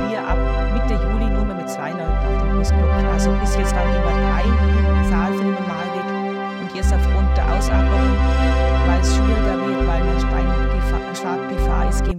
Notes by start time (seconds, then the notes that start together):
Already playing: C4 G4 B4 E5
0.29 G1
0.59 G3
0.79 D5
1.38 C5
2.07 G1
2.67 D2
2.97 G1
3.42 G1
4.45 D2
5.04 F1
5.34 C4
5.63 E5
5.98 B4
6.83 C2
7.42 G1
7.72 C2
8.17 C2
9.36 G1
9.80 G1
10.09 G3
10.57 C5
11.22 D5
11.58 G1